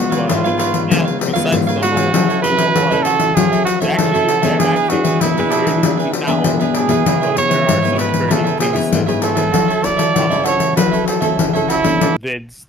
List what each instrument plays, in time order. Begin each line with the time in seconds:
Already playing: nylon-string guitar C#3 G#3 B3
0.00 nylon-string guitar F4, trumpet F#4
0.10 cavaquinho B4 C#5 F5, pandeiro
0.27 nylon-string guitar G#2, cavaquinho F4 B4 C#5 F5, trumpet F4, pandeiro
0.44 nylon-string guitar G#3 B3 F4, cavaquinho B4 C#5 F5, pandeiro
0.58 cavaquinho F4 B4 C#5 F5, pandeiro
0.74 pandeiro
0.89 nylon-string guitar C#3 G#3 B3 F4, cavaquinho F4 B4 C#5 F5, pandeiro
1.05 cavaquinho B4 C#5 F5, pandeiro
1.19 muted cavaquinho stroke, pandeiro
1.33 nylon-string guitar G#3 B3 F4, cavaquinho B4 C#5 F5, pandeiro
1.52 nylon-string guitar G#2, pandeiro
1.67 cavaquinho B4 C#5 F5, pandeiro
1.81 nylon-string guitar G#3 B3 F4, cavaquinho F4 B4 C#5 F5, trumpet F#4, pandeiro
1.96 cavaquinho B4 C#5 F5, pandeiro
2.13 nylon-string guitar F#3 C#4 E4 A4, cavaquinho F#4 A4 C#5 E5, pandeiro
2.28 cavaquinho A4 C#5 E5, pandeiro
2.42 nylon-string guitar C#4 E4 A4, trumpet B4, muted cavaquinho stroke, pandeiro
2.57 cavaquinho A4 C#5 E5, pandeiro
2.75 nylon-string guitar C#3, cavaquinho F#4 A4 C#5 E5, pandeiro
2.90 nylon-string guitar C#4 E4 A4, cavaquinho A4 C#5 E5, pandeiro
3.03 cavaquinho F#4 A4 C#5 E5, trumpet A4, pandeiro
3.20 pandeiro
3.35 nylon-string guitar F#3 C#4 E4, cavaquinho F#4 A4 C#5 E5, trumpet G#4, pandeiro
3.52 cavaquinho A4 C#5 E5, pandeiro
3.65 trumpet F#4, muted cavaquinho stroke, pandeiro
3.80 nylon-string guitar C#4 E4 A4, cavaquinho A4 C#5 E5, pandeiro
3.97 nylon-string guitar C#3, trumpet A4, pandeiro
4.13 nylon-string guitar C#4 E4 A4, cavaquinho A4 C#5 E5, pandeiro
4.28 cavaquinho F#4 A4 C#5 E5, pandeiro
4.42 nylon-string guitar B3 D4 G#4, cavaquinho A4 C#5 E5, pandeiro
4.59 nylon-string guitar E3, cavaquinho D4 G#4 B4 E5, trumpet G#4, pandeiro
4.75 cavaquinho G#4 B4 E5, pandeiro
4.89 nylon-string guitar B3 D4 G#4, trumpet F#4, muted cavaquinho stroke, pandeiro
5.04 cavaquinho G#4 B4 E5, pandeiro
5.21 nylon-string guitar B2, cavaquinho D4 G#4 B4 E5, trumpet E4, pandeiro
5.37 nylon-string guitar B3 D4 G#4, cavaquinho G#4 B4 E5, pandeiro
5.50 cavaquinho D4 G#4 B4 E5, pandeiro
5.67 pandeiro
5.82 nylon-string guitar E3 B3 D4 G#4, cavaquinho D4 G#4 B4 E5, pandeiro
5.97 cavaquinho G#4 B4 E5, pandeiro
6.12 muted cavaquinho stroke, pandeiro
6.27 nylon-string guitar B3 D4 G#4, cavaquinho G#4 B4 E5, pandeiro
6.44 nylon-string guitar B2, pandeiro
6.60 nylon-string guitar B3 D4 G#4, cavaquinho G#4 B4 E5, pandeiro
6.74 cavaquinho D4 G#4 B4 E5, trumpet G#4, pandeiro
6.89 nylon-string guitar B3 E4 G#4, cavaquinho G#4 B4 E5, pandeiro
7.05 nylon-string guitar C#3, cavaquinho E4 B4 C#5 E5, pandeiro
7.21 cavaquinho B4 C#5 E5, pandeiro
7.36 nylon-string guitar B3 E4 G#4, trumpet C#5, muted cavaquinho stroke, pandeiro
7.49 cavaquinho B4 C#5 E5, pandeiro
7.66 nylon-string guitar G#2, cavaquinho E4 B4 C#5 E5, pandeiro
7.82 nylon-string guitar B3 E4 G#4, cavaquinho B4 C#5 E5, pandeiro
7.96 cavaquinho E4 B4 C#5 E5, pandeiro
8.00 trumpet B4
8.14 pandeiro
8.28 nylon-string guitar C#3 B3 E4 G#4, cavaquinho E4 B4 C#5 E5, pandeiro
8.32 trumpet A4
8.44 cavaquinho B4 C#5 E5, pandeiro
8.58 trumpet G#4, muted cavaquinho stroke, pandeiro
8.73 nylon-string guitar B3 E4 G#4, cavaquinho B4 C#5 E5, pandeiro
8.91 nylon-string guitar G#2, pandeiro
9.06 nylon-string guitar B3 E4 G#4, cavaquinho B4 C#5 E5, pandeiro
9.20 cavaquinho E4 B4 C#5 E5, trumpet A4, pandeiro
9.35 cavaquinho B4 C#5 E5, pandeiro
9.52 nylon-string guitar F#3 C#4 E4 A4, cavaquinho F#4 A4 C#5 E5, pandeiro
9.68 cavaquinho A4 C#5 E5, pandeiro
9.82 nylon-string guitar E4 A4, trumpet D5, muted cavaquinho stroke, pandeiro
9.97 cavaquinho A4 C#5 E5, pandeiro
10.14 nylon-string guitar C#3, cavaquinho F#4 A4 C#5 E5, pandeiro
10.30 nylon-string guitar C#4 E4 A4, cavaquinho A4 C#5 E5, pandeiro
10.43 cavaquinho F#4 A4 C#5 E5, trumpet C#5, pandeiro
10.60 pandeiro
10.76 nylon-string guitar F#3 C#4 E4 A4, cavaquinho F#4 A4 C#5 E5, trumpet B4, pandeiro
10.92 cavaquinho A4 C#5 E5, pandeiro
11.05 trumpet A4, muted cavaquinho stroke, pandeiro
11.21 nylon-string guitar C#4 E4 A4, cavaquinho A4 C#5 E5, pandeiro
11.39 nylon-string guitar C#3, pandeiro
11.53 nylon-string guitar C#4 E4 A4, cavaquinho A4 C#5 E5, pandeiro
11.68 trumpet E4, cavaquinho F#4 A4 C#5 E5, pandeiro
11.83 nylon-string guitar B3 D4 A4, cavaquinho A4 C#5 E5, pandeiro
12.00 nylon-string guitar E3, cavaquinho E4 A4 B4 D5, pandeiro